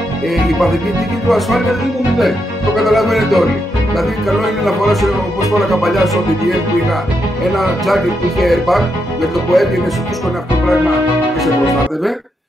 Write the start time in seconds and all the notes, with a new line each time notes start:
Already playing: C#5
0.10 F#1 F#2 A#3 C#4
0.37 F#1 F#2 A#3 F#4, taiko
0.52 F#2 A#3
0.65 F#1 F#2 C#4
0.69 A#3
0.80 F#2 A#3
0.84 A#3
0.93 F#1 F#2 A#3 F#4
1.08 F#2 A#3
1.22 F#1 F#2 A#3 C#4
1.36 F#2 A#3
1.48 F#1 F#2 A#3 F#4
1.63 F#2 A#3
1.78 F#1 F#2 A#3 C#4
2.04 F#1 F#2 A#3 F#4 C#5
2.20 F#2 A#3
2.34 F#1 F#2 A#3 C#4
2.48 F#2 A#3
2.63 F#1 F#2 A#3 F#4
2.76 F#2 A#3
2.90 F#1 F#2 A#3 C#4
3.03 F#2 A#3
3.17 F#1 F#2 A#3 F#4
3.31 F#2 A#3
3.46 F#1 F#2 A#3 C#4
3.74 G#1 G#2 G#3 D#4 B4, taiko
3.88 G#2 G#3
4.02 G#1 G#2 G#3 B3
4.16 G#2 G#3
4.30 G#1 G#2 G#3 D#4
4.44 G#2 G#3
4.58 G#1 G#2 G#3 B3
4.71 G#2 G#3
4.84 G#1 G#2 G#3 D#4
4.98 G#2 G#3, taiko
5.12 G#1 G#2 G#3 B3
5.40 G#1 G#2 G#3 D#4
5.55 G#2 G#3
5.69 G#1 G#2 G#3 B3
5.83 G#2 G#3
5.96 G#1 G#2 G#3 D#4
6.10 G#2 G#3
6.25 G#1 G#2 G#3 B3
6.39 G#2 G#3
6.52 G#1 G#2 G#3 D#4
6.66 G#2 G#3
6.79 G#1 G#2 G#3 B3
7.08 E1 E2 G#3 E4 B4, taiko
7.22 E2 G#3
7.36 E1 E2 G#3 B3
7.49 E2 G#3
7.65 E1 E2 G#3 E4
7.79 E2 G#3
7.92 E1 E2 G#3 B3
8.08 E2 G#3
8.22 E1 E2 G#3 E4
8.36 E2 G#3, taiko
8.50 E1 E2 G#3 B3
8.79 E1 E2 G#3 E4
8.93 E2 G#3
9.07 E1 E2 G#3 B3
9.21 E2 G#3
9.34 E1 E2 G#3 E4
9.49 E2 G#3
9.54 G#3
9.63 E1 E2 B3
9.67 G#3
9.77 E2 G#3
9.91 E1 E2 E4
9.95 G#3
10.06 E2 G#3
10.21 E1 E2 G#3 B3
10.50 B1 B2 D#4 F#4 B4, taiko
10.92 B2 F#4
11.07 B1 B2 F#4 B4
11.21 B2 F#4
11.35 B1 B2 C#4 D#4 F#4
11.50 B2 F#4
11.64 B1 B2 F#4 B4
11.78 B2 F#4, taiko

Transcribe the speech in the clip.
ε, η παθητική του ασφάλεια δεν είναι μηδέν. Το καταλαβαίνετε όλοι. Δηλαδή, καλό είναι να φοράς, όπως φόραγα παλιά στο DTM που είχα, ένα jacket που είχε airbag, με το που έβγαινε, σου φούσκωνε αυτό το πράγμα και σε προστάτευε.